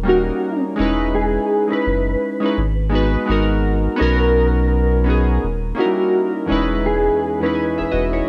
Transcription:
Already playing: sub bass D#1
0.03 synth keys G3 A#3 C#4
0.08 synth keys D#4 A#4, clean electric guitar F#4
0.76 sub bass E1, synth keys G#3 C#4 D#4
0.80 synth keys E4 B4
1.15 clean electric guitar G#4
1.68 synth keys G#3 C#4 D#4, clean electric guitar B4
1.72 synth keys E4 B4
1.86 sub bass F#1
2.40 synth keys G#3 C#4 D#4
2.44 synth keys E4 B4
2.57 sub bass G#1
2.89 synth keys G#3 B3 D#4
2.94 synth keys F#4 B4
3.26 sub bass G#1, synth keys G#3 B3 D#4
3.30 synth keys F#4 A#4
3.96 synth keys B3 C#4 D#4, clean electric guitar A#4
4.00 sub bass B1, synth keys F#4 A#4
5.04 synth keys B3 C#4 D#4
5.09 synth keys F#4 G#4
5.43 sub bass D#1
5.75 synth keys A#3 C#4 D#4, clean electric guitar F#4
5.79 synth keys E4 A#4
5.86 synth keys G3
6.46 synth keys E2 G#3 C#4 D#4
6.50 sub bass E1, synth keys E4 B4
6.86 clean electric guitar G#4
7.40 synth keys E2 G#3 C#4 D#4, clean electric guitar B4
7.45 synth keys E4 B4
7.55 synth keys B4 G#5
7.78 sub bass E1, synth keys G#4 E5
7.92 sub bass E1, synth keys F#4 D#5
8.13 synth keys E4 C#5

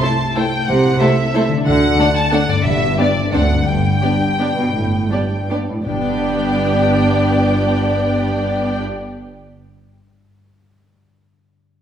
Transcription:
Already playing: harp C3 A3 E4 A4
0.02 viola section A3 E4, french horn section A3 E4, violin section A4 C5 A5
0.36 viola section A3 E4, french horn section A3 E4, violin section A4 C5 G5
0.67 double bass section C2, cello section C3, violin section F#5
1.00 viola section A3 E4, french horn section A3 E4, violin section A4 C5 E5
1.34 french horn section A3 E4, viola section A3 E4, violin section A4 C5
1.48 harp D3
1.52 harp A3
1.57 harp D4
1.62 harp A4
1.66 double bass section D2, cello section D3, violin section F#5
1.98 french horn section A3 D4, viola section A3 D4, violin section A4 D5
2.16 violin section A5
2.32 viola section A3 D4, french horn section A3 D4, violin section A4 D5 F#5
2.47 harp G2, violin section D5
2.52 harp B3
2.56 harp D4
2.61 harp G4
2.65 double bass section G1, timpani G2, cello section G2, violin section E5
2.98 french horn section B3 D4, viola section B3 D4, violin section G4 D5
3.14 harp D3
3.19 harp C4
3.24 harp D4
3.28 harp A4
3.33 cello section D2, double bass section D2, viola section C4 D4, french horn section C4 D4, violin section A4 D5 F#5
3.49 harp G2
3.53 harp B3
3.58 harp D4
3.63 harp G4
3.67 double bass section G1, cello section G2, violin section G5
4.02 cello section G2, french horn section B3 D4, viola section B3 D4, violin section G4 D5
4.39 viola section B3 D4, french horn section B3 D4, violin section G4 D5
4.58 cello section B2
4.75 double bass section G1, cello section A2
5.11 cello section G2, viola section B3 D4, french horn section B3 D4, violin section G4 D5
5.50 viola section B3 D4, french horn section B3 D4, violin section G4 D5
5.69 cello section A2
5.86 double bass section G1, timpani G2, cello section G2, harp G2, viola section B3 D4, french horn section B3 D4, violin section G4 D5 G5
5.94 harp G3
6.01 harp B3
6.08 harp D4
6.15 harp G4
6.22 harp D5

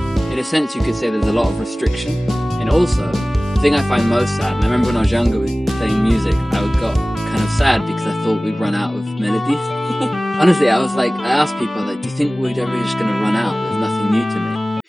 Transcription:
Already playing: picked electric bass G1, clean electric guitar C3 G3 C4 E4, reed electric piano G3 C4 E4 G4, cor anglais E4
0.16 picked electric bass A1, reed electric piano C#4 E4 A4, cor anglais C#4, kick, snare, crash
0.79 picked electric bass A1, reed electric piano C#4 E4 A4, kick, snare
1.02 cor anglais C#4
1.22 picked electric bass A1, reed electric piano C#4 E4 A4, kick, snare
1.43 picked electric bass A1, reed electric piano C#4 E4 A4, kick, snare, crash
1.85 picked electric bass B1, clean electric guitar B2, reed electric piano D4 F#4 B4, kick, crash
2.08 picked electric bass B1, clean electric guitar D4, closed hi-hat
2.28 picked electric bass B1, clean electric guitar B3, cor anglais F#4, snare, closed hi-hat
2.50 picked electric bass A1, clean electric guitar F#4, closed hi-hat
2.71 picked electric bass B1, clean electric guitar F#3, cor anglais D4, kick, closed hi-hat
2.92 picked electric bass A1, clean electric guitar D4, kick, closed hi-hat
3.13 picked electric bass B1, clean electric guitar B3, cor anglais D4, snare, closed hi-hat
3.33 picked electric bass G1, clean electric guitar G3, reed electric piano B3 G4 A4, kick, open hi-hat
3.56 clean electric guitar G3, cor anglais F#4, kick, closed hi-hat
3.77 picked electric bass G1, clean electric guitar D4, cor anglais G4, closed hi-hat
3.98 picked electric bass G1, clean electric guitar B3, snare, closed hi-hat
4.19 picked electric bass G1, clean electric guitar A4, closed hi-hat
4.41 picked electric bass G1, clean electric guitar B3, cor anglais A4, closed hi-hat
4.62 picked electric bass A1, clean electric guitar D4, kick, closed hi-hat
4.83 picked electric bass G1, clean electric guitar B3, snare, closed hi-hat
5.04 picked electric bass G1, clean electric guitar D4, kick, open hi-hat
5.25 picked electric bass C2, clean electric guitar C3, reed electric piano C4 E4 G4, kick, closed hi-hat
5.47 picked electric bass C2, clean electric guitar C4, closed hi-hat
5.68 picked electric bass C2, clean electric guitar G3, cor anglais G4, snare, clap, closed hi-hat
5.89 picked electric bass B1, clean electric guitar E4, closed hi-hat
6.10 picked electric bass C2, clean electric guitar E3, cor anglais E4, kick, closed hi-hat
6.32 picked electric bass B1, clean electric guitar C4, kick, closed hi-hat
6.53 picked electric bass C2, clean electric guitar G3, cor anglais E4, snare, clap, closed hi-hat
6.74 picked electric bass C2, clean electric guitar C4, kick, open hi-hat
6.94 picked electric bass A1, clean electric guitar A2, reed electric piano C#4 E4 A4, cor anglais F#4, kick, closed hi-hat
7.15 picked electric bass A1, clean electric guitar C#4, cor anglais E4, closed hi-hat
7.37 picked electric bass A1, clean electric guitar A3, snare, clap, closed hi-hat
7.59 picked electric bass G1, clean electric guitar E4, kick, closed hi-hat
7.80 clean electric guitar E3, cor anglais A4
8.01 clean electric guitar C#4
8.22 clean electric guitar A3
8.43 clean electric guitar C#4
8.64 clean electric guitar B2
8.85 clean electric guitar B3
9.07 clean electric guitar E4
9.17 clean electric guitar F#4
9.28 clean electric guitar B3, cor anglais F#4
9.49 clean electric guitar F#4, cor anglais A4
9.70 clean electric guitar D4
9.91 clean electric guitar F#4
10.12 clean electric guitar G3, cor anglais G4
10.34 clean electric guitar G3
10.55 clean electric guitar B3
10.76 cor anglais F#4, clean electric guitar A4
10.97 clean electric guitar B3
11.19 cor anglais E4, clean electric guitar A4
11.40 clean electric guitar D4
11.61 cor anglais D4, clean electric guitar A4
11.82 clean electric guitar B3
12.03 clean electric guitar C3
12.24 clean electric guitar G3
12.45 clean electric guitar E4
12.60 cor anglais F#4
12.66 clean electric guitar G3, cor anglais E4
12.87 clean electric guitar E4
13.08 clean electric guitar C4
13.29 clean electric guitar E4
13.44 cor anglais B4
13.50 clean electric guitar G3, cor anglais A4
13.71 clean electric guitar A2
13.93 clean electric guitar A3
14.13 clean electric guitar E4, cor anglais G4
14.34 clean electric guitar A3
14.56 clean electric guitar E4, cor anglais A4
14.77 clean electric guitar C#4

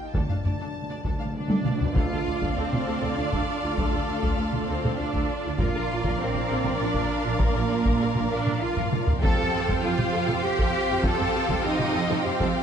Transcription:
0.01 french horn section D#4
0.13 cello section D2, double bass section D2, timpani D3, french horn section D4, viola section D4, violin section A4 A5, taiko
0.28 cello section D2, timpani D3, viola section D4, violin section F5, taiko low-mid
0.35 timpani D3
0.44 cello section D2, double bass section D2, timpani D3, viola section D4, violin section D5, taiko low-mid
0.52 timpani D3
0.59 cello section D2, timpani D3, viola section D4, violin section A4
0.66 timpani D3
0.74 timpani D3
0.82 timpani D3
0.89 cello section D2, timpani D3, viola section D4, violin section D5
0.97 timpani D3
1.04 cello section D2, double bass section D2, timpani D3, viola section D4, violin section A4, taiko
1.11 timpani D3
1.19 cello section D2, timpani D3, viola section D4, violin section F5
1.25 timpani D3
1.33 timpani D3, cello section D4, violin section D5
1.40 timpani D3
1.48 cello section D2, timpani D3, viola section D4, violin section A4, taiko high
1.55 timpani D3
1.62 double bass section D2, cello section D2, timpani D3, violin section F5, taiko mid
1.66 timpani D3, viola section D4
1.78 timpani D3, taiko low
1.85 timpani D3
1.94 double bass section D2, timpani D3, french horn section A3 D4, string section D4 F4 A4 F5, cello section F4, viola section A4 D5, violin section F5, taiko
2.11 double bass section D2, viola section A4
2.26 double bass section D2, viola section F4
2.40 double bass section D2, viola section A4, taiko
2.55 double bass section D2, cello section C4, viola section A4, violin section C5
2.71 double bass section D2, viola section F4, taiko mid
2.86 double bass section D2, viola section A4
3.01 double bass section D2, viola section A4, taiko mid
3.16 double bass section D2, cello section D4, viola section F4, violin section D5
3.32 double bass section D2, viola section A4, taiko
3.63 double bass section D2, viola section F4
3.76 double bass section D2, cello section A3, french horn section A3 D4, violin section A4, viola section A4, taiko
3.92 double bass section D2, viola section A4
4.08 double bass section D2, viola section F4
4.22 double bass section D2, viola section A4, taiko
4.38 double bass section D2, viola section A4
4.53 double bass section D2, viola section F4, taiko mid
4.67 double bass section D2, cello section C4, viola section A4, violin section C5
4.83 double bass section D2, viola section A4, taiko mid
4.98 double bass section D2, cello section D4, viola section F4, violin section D5
5.14 double bass section D2, viola section A4, taiko
5.45 double bass section D2, viola section F4
5.57 double bass section A#1, french horn section A#3 D4, string section D4 F4 A#4 F5, cello section F4, viola section A#4 D5, violin section F5, taiko
5.75 double bass section A#1, viola section A#4
5.91 double bass section A#1, viola section F4
6.04 double bass section A#1, viola section A#4, taiko
6.18 double bass section A#1, cello section C4, viola section A#4, violin section C5
6.34 double bass section A#1, viola section F4, taiko mid
6.50 double bass section A#1, viola section A#4
6.64 double bass section A#1, viola section A#4, taiko mid
6.79 double bass section A#1, cello section D4, viola section F4, violin section D5
6.94 double bass section A#1, viola section A#4, taiko
7.25 double bass section A#1, viola section F4
7.39 double bass section A#1, cello section A#3, french horn section A#3 D4, violin section A#4, viola section A#4, taiko
7.55 double bass section A#1, viola section A#4
7.71 double bass section A#1, viola section F4
7.85 double bass section A#1, viola section A#4, taiko
8.02 double bass section A#1, viola section A#4
8.16 double bass section A#1, viola section F4, taiko mid
8.30 double bass section A#1, cello section D4, viola section A#4, violin section D5
8.46 double bass section A#1, viola section A#4, taiko mid
8.61 double bass section A#1, cello section F4, viola section F4, violin section F5
8.77 double bass section A#1, viola section A#4, taiko low-mid
8.92 taiko mid
9.07 double bass section A#1, viola section F4, taiko low
9.21 double bass section F2, french horn section G3 F4, string section C4 F4 G4 F5, viola section A4 C5, cello section A4, violin section F5 G5 A5, taiko
9.37 double bass section F2, viola section A4
9.52 double bass section F2, viola section G4
9.68 double bass section F2, viola section A4, taiko
9.82 double bass section F2, cello section F4, viola section A4, violin section F5
9.98 double bass section F2, viola section G4, taiko mid
10.13 double bass section F2, viola section A4
10.28 double bass section F2, viola section A4, taiko mid
10.43 double bass section F2, viola section G4, cello section G4, violin section G5
10.58 double bass section F2, viola section A4, taiko
10.88 double bass section F2, viola section G4
11.03 double bass section F2, french horn section G3 F4, viola section A4, cello section A4, violin section A5, taiko
11.19 double bass section F2, viola section A4
11.34 double bass section F2, viola section G4
11.49 double bass section F2, viola section A4, taiko
11.64 double bass section F2, cello section D#4, viola section A4, violin section D#5
11.78 double bass section F2, viola section G4, taiko mid
11.93 double bass section F2, viola section A4
12.09 double bass section F2, viola section A4, taiko mid
12.23 double bass section F2, cello section C4, viola section G4, violin section C5
12.39 double bass section F2, viola section A4, taiko

